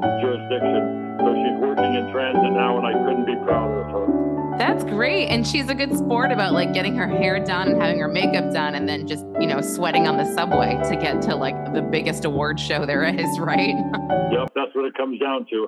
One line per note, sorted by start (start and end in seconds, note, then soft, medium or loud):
0.02 1.74 A2 medium
0.02 0.88 C#5 medium
0.02 0.57 F#5 medium
0.60 1.08 A3 soft
0.60 1.09 C#4 soft
0.60 1.09 G4 medium
0.60 0.68 E5 medium
0.66 0.74 F#5 medium
0.74 1.21 E5 medium
1.19 1.65 A3 soft
1.19 1.66 C#4 soft
1.19 1.66 G4 medium
1.19 1.60 G5 medium
1.77 3.46 G2 medium
1.77 2.60 B4 medium
1.77 2.31 F#5 medium
2.33 2.81 F#3 medium
2.33 2.81 G3 medium
2.33 2.81 B3 soft
2.33 2.95 G5 medium
2.93 3.39 G3 soft
2.93 3.39 B3 soft
2.93 3.39 F#4 medium
2.93 3.52 F#5 medium
3.48 5.27 D2 medium
3.48 4.64 C#5 medium
3.48 4.63 E5 medium
4.07 4.56 C#4 soft
4.07 4.56 D4 soft
4.07 4.56 E4 soft
4.07 4.56 F#4 medium
4.37 4.51 A5 medium
4.52 4.67 F#5 medium
4.67 5.18 D4 soft
4.67 5.19 E4 soft
4.67 5.18 F#4 soft
4.67 5.18 C#5 soft
4.67 4.98 E5 medium
4.99 5.28 D5 medium
5.30 7.06 D2 soft
5.90 6.49 F#3 soft
5.90 6.49 C#4 soft
5.90 6.49 D4 soft
6.23 6.53 F#5 medium
6.51 7.09 F#3 soft
6.51 7.09 C#4 soft
6.51 7.09 D4 soft
6.51 7.13 E5 medium
7.09 8.75 A1 soft
7.09 7.92 F#4 medium
7.09 7.64 D5 medium
7.65 8.21 F#3 soft
7.65 8.21 A3 soft
7.65 8.22 D4 soft
7.65 8.24 D5 medium
8.21 8.78 F#3 soft
8.21 8.78 C#4 soft
8.21 8.78 D4 soft
8.21 8.62 F#5 medium
8.80 10.48 G2 medium
9.35 9.93 G3 soft
9.35 9.93 A3 soft
9.35 9.93 B3 soft
9.35 9.94 E4 medium
9.35 9.96 E5 medium
9.93 10.50 G3 soft
9.93 10.51 A3 soft
9.93 10.50 B3 soft
9.93 10.51 E4 soft
9.93 10.47 G5 medium
10.51 12.31 D2 medium
10.51 10.80 B4 medium
10.51 10.82 F#5 medium
10.79 12.00 B4 soft
10.79 11.99 E5 medium
11.11 11.71 G3 soft
11.11 11.71 A3 soft
11.11 11.71 B3 soft
11.11 11.71 E4 medium
11.72 12.33 G3 soft
11.72 12.33 A3 soft
11.72 12.33 B3 soft
11.72 12.33 E4 soft
12.35 14.09 D2 soft
12.93 13.51 D3 soft
12.93 13.51 F#3 soft
12.93 13.51 C#4 soft
13.23 13.51 A5 medium
13.51 14.11 D3 soft
13.51 14.11 F#3 soft
13.51 14.11 C#4 soft
13.51 14.13 G5 medium
14.10 14.48 A1 soft
14.10 14.48 C#5 medium
14.10 14.48 F#5 medium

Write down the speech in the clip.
jurisdiction. So she's working in transit now, and I couldn't be prouder of her. That's great. And she's a good sport about like getting her hair done and having her makeup done and then just, you know, sweating on the subway to get to like the biggest award show there is, right? Yep, that's what it comes down to.